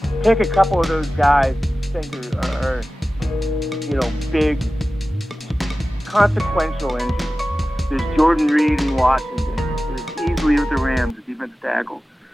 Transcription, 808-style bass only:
X:1
M:4/4
L:1/16
Q:1/4=151
K:Elyd
V:1 name="808-style bass" clef=bass
F,,,6- F,,, F,,,4 F,, E,,,2 F,,,2 | F,,,4 z3 A,,,3 F,,,2 z2 F,,,2 | G,,,4 z3 G,,,4 B,,, G,,,2 G,,,2 | G,,,3 G,, z3 G,,,3 G,,,2 z2 G,,2 |
E,,,6- E,,, E,,,4 E,, D,,,2 E,,,2 | E,,,4 z3 G,,,3 E,,,2 z2 E,,,2 | D,,,4 z3 D,,,4 F,,, D,,,2 D,,,2 |]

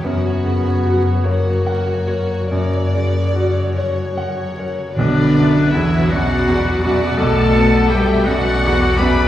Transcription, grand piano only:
X:1
M:12/8
L:1/8
Q:3/8=52
K:Bm
V:1 name="Grand piano" clef=bass
F,, C, F c f c F,, C, F c f c | B,,, F,, E,, F,, E,, F,, B,,, B, A, F,, E,, F,, |]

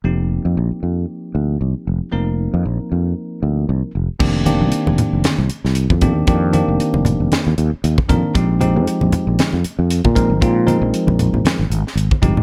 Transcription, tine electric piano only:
X:1
M:4/4
L:1/8
Q:"Swing 16ths" 1/4=116
K:Fdor
V:1 name="Tine electric piano"
[F,B,CEG]8 | [F,B,CEB]6- [F,B,CEB] z | [E,B,CDG] [E,B,CDG]4 z2 [E,B,CDG] | [E,B,CDG] [E,B,CDG]4 z2 [E,B,CDB] |
[F,A,CEG] [F,A,CEG]4 z2 [F,A,CEB] | [F,A,CEF] [F,A,CEB]4 z2 [F,A,CEG] |]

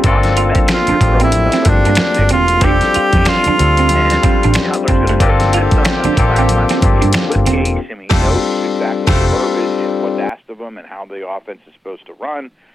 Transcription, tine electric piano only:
X:1
M:4/4
L:1/8
Q:"Swing 16ths" 1/4=93
K:Gdor
V:1 name="Tine electric piano"
[B,CDFA]3 [F,A,B,CDG]2 [B,CDF_G=G]3 | [G,CDFA]3 [G,CDFA]2 [G,CDFc]2 [G,CDFc] | [B,CDFGA]3 [B,CDFA]2 [B,CDFG]3 | z [G,CDFA] z2 [G,CDFA] z3 |]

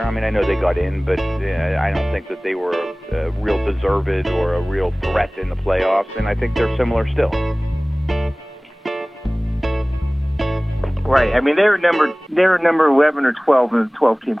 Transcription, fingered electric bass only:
X:1
M:4/4
L:1/16
Q:1/4=78
K:A
V:1 name="Fingered electric bass" clef=bass
A,,,2 B,,,2 C,,2 A,,,2 D,,2 C,, z4 z | A,,,2 B,,,2 C,,2 A,,,2 F,,,2 E,,, z F,,,2 z2 | A,,,2 B,,,2 C,,2 A,,,2 D,,2 C,, z4 z | A,,,2 B,,,2 C,,2 A,,,2 F,,,2 E,,, z4 z |]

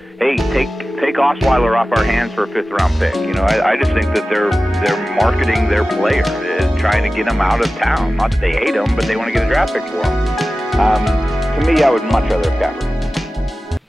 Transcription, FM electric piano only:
X:1
M:4/4
L:1/16
Q:"Swing 16ths" 1/4=87
K:Ebm
V:1 name="FM electric piano"
z2 [G,_FA=A]2 z4 [G,F_A]2 z [G,FA]2 z3 | z2 [Dd]4 [Ee]4 [Gg]2 [Aa]2 [Gg]2 | [Ff]2 [Ee]2 [Ee]2 [Dd]2 [B,B]6 z2 | z2 [Dd]4 [_F_f]4 [Gg]2 [Aa]2 [Gg]2 |
[_F_f]4 [Ee]2 [Dd]8 z2 |]
V:2 name="FM electric piano"
z16 | z2 [G,A,DF]6 z8 | z2 [G,A,DF]12 [A,=A,C_F]2 | z4 [A,=A,C_F]2 z8 [_A,=A,CF]2 |
z6 [A,=A,C_F]2 z8 |]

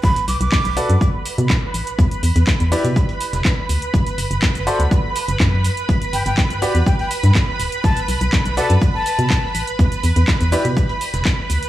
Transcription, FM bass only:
X:1
M:4/4
L:1/16
Q:1/4=123
K:Bphr
V:1 name="FM bass" clef=bass
B,,, z B,,, B,,, z B,,, z F,, z3 B,, z2 A,,, z | E,, z E,, E,, z E,, z B,, z3 E,,, z2 D,, z | F,,, z F,,, F,,, z F,,, z D,, z3 F,,, F,,2 z2 | G,,, z G,,, G,,, z G,,, z E,, z3 G,, z2 D,,, z |
B,,, z B,,, B,,, z B,,, z F,, z3 B,, z2 A,,, z | E,, z E,, E,, z E,, z B,, z3 E,,, z2 D,, z |]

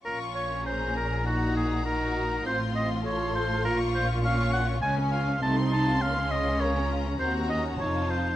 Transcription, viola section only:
X:1
M:2/4
L:1/8
Q:1/4=101
K:Bbm
V:1 name="Viola section"
D4 | E2 E2 | C2 F2- | F2 D2 |
D2 E2 | D4 | C D E2 |]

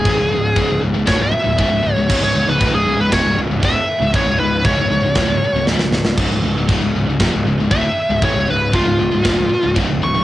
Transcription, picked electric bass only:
X:1
M:4/4
L:1/16
Q:1/4=117
K:none
V:1 name="Picked electric bass" clef=bass
A,,, ^C,,, C,,,2 C,,, C,,, C,,, C,,, D,,, C,,, z C,,, C,,, C,,, C,,, C,,, | ^C,,, C,,, C,,, C,,, D,,, C,,, C,,, C,,, ^E,,, C,,, C,,, C,,, D,,, z2 C,,, | A,,, ^C,,, C,,,2 C,,, C,,, C,,, C,,, D,,, C,,, z C,,, C,,, C,,, C,,, C,,, | ^C,,, C,,, C,,, C,,, D,,, C,,, C,,, C,,, ^E,,, C,,, C,,, C,,, D,,, z2 C,,, |
A,,, ^C,,, C,,,2 C,,, C,,, C,,, C,,, D,,, C,,, z C,,, C,,, C,,, C,,, C,,, |]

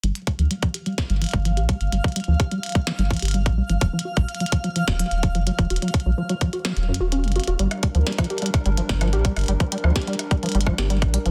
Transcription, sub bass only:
X:1
M:4/4
L:1/16
Q:1/4=127
K:Gm
V:1 name="Sub bass" clef=bass
G,,, z2 D,, z4 z G,,, z G,,,2 B,,, z G,,, | G,,, z2 D,, z4 z G,,, z G,,,2 B,,, z G,,, | E,,, z2 B,,, z4 z E,,, z E,,,2 _G,,, z E,,, | E,,, z2 B,,, z4 z E,,, z E,,,2 _G,,, z E,,, |
G,,, z2 D,, z4 z G,,, z G,,,2 B,,, z G,,, | G,,, z2 D,, z4 z G,,, z G,,,2 B,,, z G,,, |]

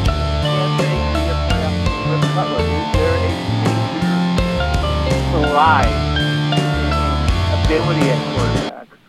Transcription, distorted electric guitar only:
X:1
M:4/4
L:1/8
Q:1/4=83
K:Dm
V:1 name="Distorted electric guitar" clef=bass
[D,A,D]4 [D,A,D]4 | [F,,C,F,]4 [F,,C,F,]4 | [D,A,D]4 [D,A,D]4 |]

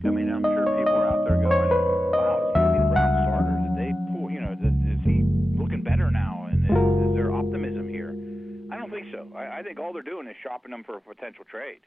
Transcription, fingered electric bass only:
X:1
M:4/4
L:1/16
Q:"Swing 16ths" 1/4=72
K:F#
V:1 name="Fingered electric bass" clef=bass
=F,,3 z3 F,,4- F,, z =E,, =D,, C,,2 | D,,3 z3 C,,2 F,,,4 E,,,2 z E,,, | F,,,16 |]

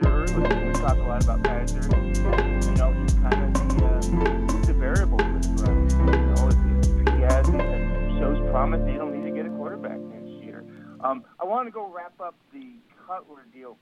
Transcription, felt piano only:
X:1
M:4/4
L:1/16
Q:"Swing 16ths" 1/4=128
K:Ddor
V:1 name="Felt piano"
[F,Dc]3 [F,Dc]12- [F,Dc] | [G,Fc]3 [G,Fc]12- [G,Fc] | [F,EA]3 [F,EA]12- [F,EA] | [E,CB]3 [E,CB]12- [E,CB] |
[F,Dc]16- | [F,Dc]16 |]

